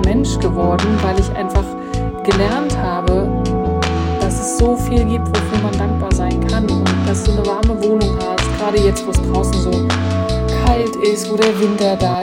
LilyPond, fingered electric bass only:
\new Staff \with { instrumentName = "Fingered electric bass" } { \clef bass \time 4/4 \key b \dorian \tempo 4 = 79 a,,8. e,8. a,,16 r8. a,,16 r16 a,,16 r16 a,,16 r16 | a,,8. e,8. a,,16 r8 a,,16 e,8. a,16 e,16 r16 | b,,8. fis,8. b,,16 r8. b,,16 r16 b,,16 r16 b,,16 r16 | b,,8. fis,8. b,,8 b,16 r4. b,16 | }